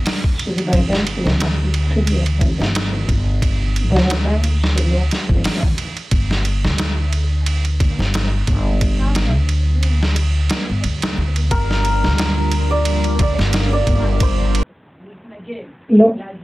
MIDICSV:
0, 0, Header, 1, 5, 480
1, 0, Start_track
1, 0, Key_signature, -2, "minor"
1, 0, Tempo, 674157
1, 515, Time_signature, 4, 2, 24, 8
1, 10417, End_track
2, 0, Start_track
2, 0, Title_t, "Santur"
2, 0, Program_c, 0, 15
2, 8195, Note_on_c, 0, 70, 98
2, 9047, Note_on_c, 0, 74, 92
2, 9401, Note_off_c, 0, 74, 0
2, 9404, Note_on_c, 0, 74, 87
2, 9771, Note_off_c, 0, 74, 0
2, 9774, Note_on_c, 0, 74, 89
2, 10127, Note_on_c, 0, 72, 93
2, 10209, Note_off_c, 0, 70, 0
2, 10417, Note_off_c, 0, 72, 0
2, 10417, Note_off_c, 0, 74, 0
2, 10417, End_track
3, 0, Start_track
3, 0, Title_t, "String machine"
3, 0, Program_c, 1, 50
3, 8185, Note_on_c, 1, 55, 76
3, 8187, Note_on_c, 1, 62, 66
3, 8190, Note_on_c, 1, 65, 69
3, 8190, Note_on_c, 1, 70, 84
3, 10417, Note_off_c, 1, 55, 0
3, 10417, Note_off_c, 1, 62, 0
3, 10417, Note_off_c, 1, 65, 0
3, 10417, Note_off_c, 1, 70, 0
3, 10417, End_track
4, 0, Start_track
4, 0, Title_t, "Upright bass"
4, 0, Program_c, 2, 32
4, 521, Note_on_c, 2, 31, 80
4, 894, Note_on_c, 2, 38, 93
4, 905, Note_off_c, 2, 31, 0
4, 1698, Note_off_c, 2, 38, 0
4, 1717, Note_on_c, 2, 38, 86
4, 1833, Note_off_c, 2, 38, 0
4, 1851, Note_on_c, 2, 31, 87
4, 2176, Note_off_c, 2, 31, 0
4, 2200, Note_on_c, 2, 31, 89
4, 2807, Note_off_c, 2, 31, 0
4, 2807, Note_on_c, 2, 38, 91
4, 3614, Note_off_c, 2, 38, 0
4, 3770, Note_on_c, 2, 31, 80
4, 3864, Note_off_c, 2, 31, 0
4, 4357, Note_on_c, 2, 31, 87
4, 4729, Note_on_c, 2, 38, 90
4, 4740, Note_off_c, 2, 31, 0
4, 5535, Note_off_c, 2, 38, 0
4, 5557, Note_on_c, 2, 38, 94
4, 5673, Note_off_c, 2, 38, 0
4, 5689, Note_on_c, 2, 31, 93
4, 6015, Note_off_c, 2, 31, 0
4, 6037, Note_on_c, 2, 31, 97
4, 6649, Note_off_c, 2, 31, 0
4, 6649, Note_on_c, 2, 38, 101
4, 7455, Note_off_c, 2, 38, 0
4, 7615, Note_on_c, 2, 31, 83
4, 7706, Note_off_c, 2, 31, 0
4, 7719, Note_on_c, 2, 38, 80
4, 7931, Note_off_c, 2, 38, 0
4, 7958, Note_on_c, 2, 38, 89
4, 8171, Note_off_c, 2, 38, 0
4, 8197, Note_on_c, 2, 31, 90
4, 8571, Note_on_c, 2, 38, 94
4, 8582, Note_off_c, 2, 31, 0
4, 9376, Note_off_c, 2, 38, 0
4, 9398, Note_on_c, 2, 38, 94
4, 9513, Note_off_c, 2, 38, 0
4, 9531, Note_on_c, 2, 31, 96
4, 9856, Note_off_c, 2, 31, 0
4, 9877, Note_on_c, 2, 31, 94
4, 10417, Note_off_c, 2, 31, 0
4, 10417, End_track
5, 0, Start_track
5, 0, Title_t, "Drums"
5, 40, Note_on_c, 9, 46, 77
5, 48, Note_on_c, 9, 38, 113
5, 111, Note_off_c, 9, 46, 0
5, 119, Note_off_c, 9, 38, 0
5, 171, Note_on_c, 9, 36, 92
5, 242, Note_off_c, 9, 36, 0
5, 281, Note_on_c, 9, 51, 60
5, 352, Note_off_c, 9, 51, 0
5, 414, Note_on_c, 9, 51, 41
5, 485, Note_off_c, 9, 51, 0
5, 519, Note_on_c, 9, 36, 105
5, 519, Note_on_c, 9, 51, 82
5, 590, Note_off_c, 9, 36, 0
5, 590, Note_off_c, 9, 51, 0
5, 662, Note_on_c, 9, 38, 38
5, 733, Note_off_c, 9, 38, 0
5, 759, Note_on_c, 9, 51, 61
5, 830, Note_off_c, 9, 51, 0
5, 902, Note_on_c, 9, 38, 44
5, 973, Note_off_c, 9, 38, 0
5, 1000, Note_on_c, 9, 51, 81
5, 1008, Note_on_c, 9, 38, 97
5, 1071, Note_off_c, 9, 51, 0
5, 1079, Note_off_c, 9, 38, 0
5, 1238, Note_on_c, 9, 51, 62
5, 1309, Note_off_c, 9, 51, 0
5, 1475, Note_on_c, 9, 51, 83
5, 1547, Note_off_c, 9, 51, 0
5, 1610, Note_on_c, 9, 51, 42
5, 1681, Note_off_c, 9, 51, 0
5, 1717, Note_on_c, 9, 36, 84
5, 1718, Note_on_c, 9, 51, 61
5, 1788, Note_off_c, 9, 36, 0
5, 1789, Note_off_c, 9, 51, 0
5, 1862, Note_on_c, 9, 38, 40
5, 1934, Note_off_c, 9, 38, 0
5, 1959, Note_on_c, 9, 51, 88
5, 1967, Note_on_c, 9, 38, 103
5, 2030, Note_off_c, 9, 51, 0
5, 2038, Note_off_c, 9, 38, 0
5, 2197, Note_on_c, 9, 36, 87
5, 2199, Note_on_c, 9, 51, 60
5, 2268, Note_off_c, 9, 36, 0
5, 2270, Note_off_c, 9, 51, 0
5, 2436, Note_on_c, 9, 36, 109
5, 2438, Note_on_c, 9, 51, 83
5, 2508, Note_off_c, 9, 36, 0
5, 2509, Note_off_c, 9, 51, 0
5, 2678, Note_on_c, 9, 51, 65
5, 2750, Note_off_c, 9, 51, 0
5, 2822, Note_on_c, 9, 38, 51
5, 2893, Note_off_c, 9, 38, 0
5, 2920, Note_on_c, 9, 51, 81
5, 2928, Note_on_c, 9, 38, 106
5, 2991, Note_off_c, 9, 51, 0
5, 2999, Note_off_c, 9, 38, 0
5, 3159, Note_on_c, 9, 51, 66
5, 3230, Note_off_c, 9, 51, 0
5, 3301, Note_on_c, 9, 38, 52
5, 3372, Note_off_c, 9, 38, 0
5, 3400, Note_on_c, 9, 51, 89
5, 3472, Note_off_c, 9, 51, 0
5, 3641, Note_on_c, 9, 51, 64
5, 3649, Note_on_c, 9, 38, 34
5, 3712, Note_off_c, 9, 51, 0
5, 3720, Note_off_c, 9, 38, 0
5, 3768, Note_on_c, 9, 36, 95
5, 3839, Note_off_c, 9, 36, 0
5, 3876, Note_on_c, 9, 46, 76
5, 3884, Note_on_c, 9, 38, 114
5, 3947, Note_off_c, 9, 46, 0
5, 3955, Note_off_c, 9, 38, 0
5, 4008, Note_on_c, 9, 36, 92
5, 4079, Note_off_c, 9, 36, 0
5, 4115, Note_on_c, 9, 51, 68
5, 4186, Note_off_c, 9, 51, 0
5, 4249, Note_on_c, 9, 51, 40
5, 4320, Note_off_c, 9, 51, 0
5, 4353, Note_on_c, 9, 51, 85
5, 4355, Note_on_c, 9, 36, 106
5, 4424, Note_off_c, 9, 51, 0
5, 4426, Note_off_c, 9, 36, 0
5, 4492, Note_on_c, 9, 38, 38
5, 4563, Note_off_c, 9, 38, 0
5, 4592, Note_on_c, 9, 51, 64
5, 4664, Note_off_c, 9, 51, 0
5, 4732, Note_on_c, 9, 38, 46
5, 4803, Note_off_c, 9, 38, 0
5, 4830, Note_on_c, 9, 51, 80
5, 4838, Note_on_c, 9, 38, 106
5, 4901, Note_off_c, 9, 51, 0
5, 4909, Note_off_c, 9, 38, 0
5, 5074, Note_on_c, 9, 51, 63
5, 5145, Note_off_c, 9, 51, 0
5, 5314, Note_on_c, 9, 51, 87
5, 5385, Note_off_c, 9, 51, 0
5, 5445, Note_on_c, 9, 51, 42
5, 5517, Note_off_c, 9, 51, 0
5, 5555, Note_on_c, 9, 36, 89
5, 5555, Note_on_c, 9, 51, 66
5, 5626, Note_off_c, 9, 36, 0
5, 5627, Note_off_c, 9, 51, 0
5, 5699, Note_on_c, 9, 38, 40
5, 5770, Note_off_c, 9, 38, 0
5, 5796, Note_on_c, 9, 51, 85
5, 5803, Note_on_c, 9, 38, 110
5, 5867, Note_off_c, 9, 51, 0
5, 5875, Note_off_c, 9, 38, 0
5, 6033, Note_on_c, 9, 51, 67
5, 6035, Note_on_c, 9, 36, 88
5, 6104, Note_off_c, 9, 51, 0
5, 6106, Note_off_c, 9, 36, 0
5, 6274, Note_on_c, 9, 51, 86
5, 6275, Note_on_c, 9, 36, 114
5, 6345, Note_off_c, 9, 51, 0
5, 6346, Note_off_c, 9, 36, 0
5, 6515, Note_on_c, 9, 51, 75
5, 6523, Note_on_c, 9, 38, 97
5, 6586, Note_off_c, 9, 51, 0
5, 6594, Note_off_c, 9, 38, 0
5, 6755, Note_on_c, 9, 51, 59
5, 6827, Note_off_c, 9, 51, 0
5, 6997, Note_on_c, 9, 51, 63
5, 7068, Note_off_c, 9, 51, 0
5, 7139, Note_on_c, 9, 38, 54
5, 7210, Note_off_c, 9, 38, 0
5, 7235, Note_on_c, 9, 51, 90
5, 7306, Note_off_c, 9, 51, 0
5, 7473, Note_on_c, 9, 51, 76
5, 7480, Note_on_c, 9, 38, 104
5, 7544, Note_off_c, 9, 51, 0
5, 7552, Note_off_c, 9, 38, 0
5, 7716, Note_on_c, 9, 51, 61
5, 7787, Note_off_c, 9, 51, 0
5, 7848, Note_on_c, 9, 51, 72
5, 7856, Note_on_c, 9, 38, 93
5, 7920, Note_off_c, 9, 51, 0
5, 7927, Note_off_c, 9, 38, 0
5, 8088, Note_on_c, 9, 51, 60
5, 8159, Note_off_c, 9, 51, 0
5, 8196, Note_on_c, 9, 36, 102
5, 8196, Note_on_c, 9, 51, 86
5, 8267, Note_off_c, 9, 36, 0
5, 8267, Note_off_c, 9, 51, 0
5, 8335, Note_on_c, 9, 38, 42
5, 8406, Note_off_c, 9, 38, 0
5, 8435, Note_on_c, 9, 51, 66
5, 8506, Note_off_c, 9, 51, 0
5, 8575, Note_on_c, 9, 38, 44
5, 8646, Note_off_c, 9, 38, 0
5, 8675, Note_on_c, 9, 51, 80
5, 8683, Note_on_c, 9, 38, 115
5, 8746, Note_off_c, 9, 51, 0
5, 8754, Note_off_c, 9, 38, 0
5, 8911, Note_on_c, 9, 51, 70
5, 8982, Note_off_c, 9, 51, 0
5, 9151, Note_on_c, 9, 51, 90
5, 9223, Note_off_c, 9, 51, 0
5, 9286, Note_on_c, 9, 51, 41
5, 9357, Note_off_c, 9, 51, 0
5, 9392, Note_on_c, 9, 51, 70
5, 9395, Note_on_c, 9, 36, 91
5, 9463, Note_off_c, 9, 51, 0
5, 9466, Note_off_c, 9, 36, 0
5, 9535, Note_on_c, 9, 38, 41
5, 9607, Note_off_c, 9, 38, 0
5, 9633, Note_on_c, 9, 51, 91
5, 9641, Note_on_c, 9, 38, 120
5, 9704, Note_off_c, 9, 51, 0
5, 9712, Note_off_c, 9, 38, 0
5, 9875, Note_on_c, 9, 36, 89
5, 9875, Note_on_c, 9, 51, 64
5, 9946, Note_off_c, 9, 51, 0
5, 9947, Note_off_c, 9, 36, 0
5, 10113, Note_on_c, 9, 51, 88
5, 10115, Note_on_c, 9, 36, 109
5, 10184, Note_off_c, 9, 51, 0
5, 10187, Note_off_c, 9, 36, 0
5, 10358, Note_on_c, 9, 51, 71
5, 10417, Note_off_c, 9, 51, 0
5, 10417, End_track
0, 0, End_of_file